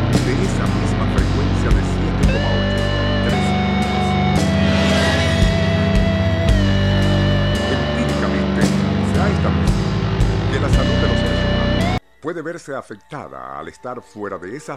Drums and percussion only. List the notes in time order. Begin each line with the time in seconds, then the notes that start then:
0.13 snare, crash
0.42 snare
0.66 crash
1.18 kick, crash
1.71 kick, crash
2.23 kick, crash
2.77 crash
3.29 crash
3.82 crash
4.35 snare, crash
4.89 crash
5.42 kick, crash
5.95 kick, crash
6.49 kick, crash
7.02 crash
7.55 crash
8.09 crash
8.61 snare, crash
9.14 crash
9.67 kick, crash
10.20 kick, crash
10.73 kick, crash
11.26 crash
11.80 crash